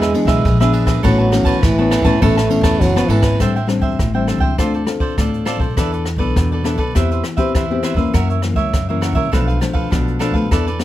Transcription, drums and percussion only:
0.02 cross-stick
0.14 ride
0.28 kick, cross-stick, ride
0.45 kick, ride
0.61 cross-stick
0.73 ride
0.87 kick, cross-stick, ride
1.04 kick, ride
1.32 cross-stick, ride
1.46 kick, ride
1.63 kick, cross-stick, ride
1.91 cross-stick, ride
2.05 kick, ride
2.22 kick, ride
2.38 cross-stick
2.50 ride
2.64 kick, cross-stick, ride
2.81 kick, ride
2.97 cross-stick
3.09 ride
3.22 kick, cross-stick, ride
3.40 kick, cross-stick, closed hi-hat
3.56 closed hi-hat
3.68 cross-stick, closed hi-hat
3.82 kick
3.99 kick, cross-stick, closed hi-hat
4.28 cross-stick, closed hi-hat
4.41 kick
4.58 kick, cross-stick, closed hi-hat
4.74 closed hi-hat
4.87 cross-stick, closed hi-hat
5.00 kick
5.18 kick, cross-stick, closed hi-hat
5.34 closed hi-hat
5.46 cross-stick, closed hi-hat
5.60 kick
5.77 kick, cross-stick, closed hi-hat
5.93 closed hi-hat
6.05 cross-stick, closed hi-hat
6.19 kick
6.36 kick, cross-stick, closed hi-hat
6.65 cross-stick, closed hi-hat
6.78 kick, closed hi-hat
6.95 kick, cross-stick, closed hi-hat
7.11 closed hi-hat
7.24 cross-stick, closed hi-hat
7.37 kick, closed hi-hat
7.55 kick, cross-stick, closed hi-hat
7.83 cross-stick, closed hi-hat
7.97 kick
8.14 kick, cross-stick, closed hi-hat
8.30 closed hi-hat
8.42 cross-stick, closed hi-hat
8.56 kick
8.73 kick, cross-stick, closed hi-hat
9.02 cross-stick, closed hi-hat
9.15 kick
9.33 kick, cross-stick, closed hi-hat
9.49 closed hi-hat
9.61 cross-stick, closed hi-hat
9.75 kick
9.92 kick, cross-stick, closed hi-hat
10.08 closed hi-hat
10.20 cross-stick, closed hi-hat
10.34 kick
10.51 kick, cross-stick, closed hi-hat
10.67 closed hi-hat
10.79 cross-stick, closed hi-hat

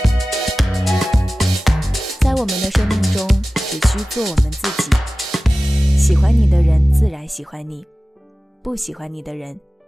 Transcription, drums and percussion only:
0.04 kick, closed hi-hat, shaker
0.20 closed hi-hat, shaker
0.32 open hi-hat, shaker
0.47 closed hi-hat, shaker
0.60 kick, clap, shaker
0.74 closed hi-hat, shaker
0.87 open hi-hat, shaker
1.01 cross-stick, closed hi-hat, shaker
1.13 kick, closed hi-hat, shaker
1.28 closed hi-hat, shaker
1.40 cross-stick, open hi-hat, shaker
1.55 closed hi-hat, shaker
1.67 kick, clap, closed hi-hat, shaker
1.82 closed hi-hat, shaker
1.94 open hi-hat, shaker
2.09 closed hi-hat, shaker
2.21 kick, closed hi-hat, shaker
2.37 closed hi-hat, shaker
2.49 open hi-hat, shaker
2.63 closed hi-hat, shaker
2.76 kick, clap, closed hi-hat, shaker
2.90 cross-stick, closed hi-hat, shaker
3.03 open hi-hat, shaker
3.17 closed hi-hat, shaker
3.29 kick, closed hi-hat, shaker
3.44 closed hi-hat, shaker
3.56 cross-stick, open hi-hat, shaker
3.71 closed hi-hat, shaker
3.83 kick, clap, closed hi-hat, shaker
3.98 closed hi-hat, shaker
4.11 open hi-hat, shaker
4.26 closed hi-hat, shaker
4.37 kick, closed hi-hat, shaker
4.52 closed hi-hat, shaker
4.64 clap, open hi-hat, shaker
4.79 cross-stick, closed hi-hat, shaker
4.92 kick, clap, closed hi-hat, shaker
5.07 closed hi-hat, shaker
5.19 open hi-hat, shaker
5.34 cross-stick, closed hi-hat, shaker
5.46 kick, open hi-hat

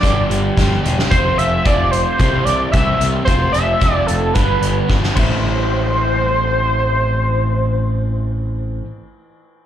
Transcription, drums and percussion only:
0.03 kick, closed hi-hat
0.31 closed hi-hat
0.57 kick, snare, closed hi-hat
0.85 closed hi-hat
0.99 snare
1.11 kick, closed hi-hat
1.39 closed hi-hat
1.65 kick, closed hi-hat
1.93 closed hi-hat
2.19 kick, closed hi-hat
2.46 closed hi-hat
2.73 kick, closed hi-hat
3.01 closed hi-hat
3.28 kick, closed hi-hat
3.54 closed hi-hat
3.81 kick, closed hi-hat
4.08 closed hi-hat
4.35 kick, closed hi-hat
4.62 closed hi-hat
4.90 kick, snare
5.03 snare
5.17 kick, ride

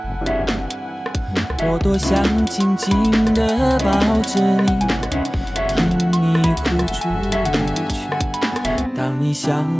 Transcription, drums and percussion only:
0.26 cross-stick, closed hi-hat
0.48 snare
0.70 closed hi-hat
1.06 cross-stick
1.15 kick, closed hi-hat
1.37 snare
1.50 cross-stick
1.58 closed hi-hat
1.81 kick
1.94 closed hi-hat
2.03 cross-stick, closed hi-hat
2.16 closed hi-hat
2.25 snare
2.38 closed hi-hat
2.47 closed hi-hat
2.60 closed hi-hat
2.82 cross-stick
2.91 kick, closed hi-hat
3.04 closed hi-hat
3.13 snare
3.27 cross-stick, closed hi-hat
3.35 closed hi-hat
3.49 closed hi-hat
3.71 closed hi-hat
3.79 cross-stick, closed hi-hat
3.93 closed hi-hat
4.01 snare
4.15 closed hi-hat
4.24 closed hi-hat
4.37 closed hi-hat
4.59 cross-stick
4.68 kick, closed hi-hat
4.81 closed hi-hat
4.90 snare
5.03 cross-stick, closed hi-hat
5.12 closed hi-hat
5.25 closed hi-hat
5.34 kick
5.47 closed hi-hat
5.56 cross-stick, closed hi-hat
5.69 closed hi-hat
5.78 snare
5.91 closed hi-hat
6.00 closed hi-hat
6.13 closed hi-hat
6.35 cross-stick
6.44 kick, closed hi-hat
6.57 closed hi-hat
6.66 snare
6.79 cross-stick, closed hi-hat
6.88 closed hi-hat
7.01 closed hi-hat
7.23 closed hi-hat
7.32 cross-stick, closed hi-hat
7.45 closed hi-hat
7.54 snare
7.68 closed hi-hat
7.76 closed hi-hat
7.90 kick, closed hi-hat
8.12 cross-stick
8.20 kick, closed hi-hat
8.34 closed hi-hat
8.43 snare
8.56 cross-stick, closed hi-hat
8.65 closed hi-hat
8.78 closed hi-hat
9.00 closed hi-hat

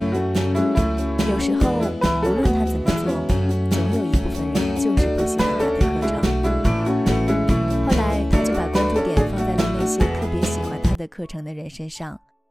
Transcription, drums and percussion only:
0.14 closed hi-hat
0.35 snare, closed hi-hat
0.56 closed hi-hat
0.77 kick, closed hi-hat
0.98 closed hi-hat
1.19 snare, closed hi-hat
1.40 closed hi-hat
1.61 kick, closed hi-hat
1.83 closed hi-hat
2.04 snare, closed hi-hat
2.25 closed hi-hat
2.45 kick, closed hi-hat
2.67 closed hi-hat
2.88 snare, closed hi-hat
3.09 closed hi-hat
3.30 kick, closed hi-hat
3.51 closed hi-hat
3.72 snare, closed hi-hat
3.93 closed hi-hat
4.14 kick, closed hi-hat
4.35 closed hi-hat
4.55 snare, closed hi-hat
4.76 closed hi-hat
4.97 kick, closed hi-hat
5.18 closed hi-hat
5.39 snare, closed hi-hat
5.60 closed hi-hat
5.81 kick, closed hi-hat
6.02 closed hi-hat
6.23 snare, closed hi-hat
6.44 closed hi-hat
6.65 kick, closed hi-hat
6.86 closed hi-hat
7.07 snare, closed hi-hat
7.28 closed hi-hat
7.49 kick, closed hi-hat
7.70 closed hi-hat
7.91 snare, closed hi-hat
8.13 closed hi-hat
8.33 kick, closed hi-hat
8.54 closed hi-hat
8.75 snare, closed hi-hat
8.96 closed hi-hat
9.17 kick, closed hi-hat
9.38 closed hi-hat
9.59 snare, closed hi-hat
9.80 closed hi-hat
10.01 kick, closed hi-hat
10.22 closed hi-hat
10.43 snare, closed hi-hat
10.64 closed hi-hat
10.85 kick, closed hi-hat

